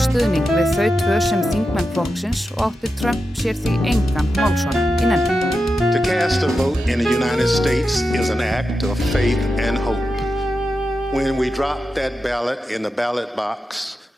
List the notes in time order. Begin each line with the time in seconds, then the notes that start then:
Already playing: A#1
0.09 snare
0.19 C2 D4, hi-hat pedal, ride
0.34 E3 A3 D4 G4, ride
0.44 D2 E4, ride
0.71 G2 F4, hi-hat pedal, ride
0.98 F2 F4, ride
1.23 A2, hi-hat pedal, ride
1.41 D3 G3 C4 E4 F4
1.51 G2 D4, ride
1.67 D3 G3 C4 F4, kick
1.78 E2, hi-hat pedal, ride
1.93 C3 F3 A#3 E4, ride
2.04 F2, ride
2.31 G2, hi-hat pedal, ride
2.48 ride
2.58 D#2, ride
2.75 muted upright bass stroke
2.85 C#2, hi-hat pedal, ride
3.00 D#3 G#3 C#4 F#4, ride
3.12 F#1, ride
3.38 G#1, hi-hat pedal, ride
3.64 A#1 E3 A3 D4 G4, ride
3.80 D#3 G#3 C#4 F#4
3.91 C2, hi-hat pedal, ride
4.08 ride
4.18 C#2, ride
4.35 C#4, kick, ride
4.45 F2, hi-hat pedal
4.71 D#2 F4, snare, ride
4.88 kick
4.98 C#2 F4, hi-hat pedal, ride
5.15 snare
5.24 F#2, ride
5.29 F#4
5.40 C#3 F#3 C4 F4, muted upright bass stroke, ride
5.50 D#2 G#4, hi-hat pedal, ride
5.67 kick, ride
5.77 A#2 F4, ride
6.03 G#2 F#4, hi-hat pedal, ride
6.20 ride
6.30 F#2, snare
6.45 F3 A#3 D#4 G#4, snare
6.57 F2, snare, hi-hat pedal
6.74 muted upright bass stroke, kick, crash
6.84 D#2
7.05 G#4
7.12 closed hi-hat
7.28 A#4, open hi-hat
7.39 A#1, open hi-hat
7.53 D#3 G#3 C#4 F#4
7.67 closed hi-hat
7.83 G#4, open hi-hat
7.93 D#2 F#4, open hi-hat
8.10 D#3 G#3 C#4 F#4
8.22 closed hi-hat
8.39 open hi-hat
8.51 A#1, high tom
8.69 high tom
8.82 snare
8.99 G2 D3 G3 C4 F4, kick, crash
9.05 D3
9.10 G1 A#3 G4, kick, crash
9.14 C4
9.20 F4
9.25 A3
9.31 cymbal swell
9.45 C5
9.53 E5
9.60 G5
9.69 A#5
9.80 D6
9.90 F6
10.02 A6
10.14 C7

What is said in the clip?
stuðning við þau tvö sem þingmenn flokksins og átti Trump sér því engan málsvara í nefndinni. To cast a vote in the United States is an act of faith and hope. When we drop that ballot in the ballot box,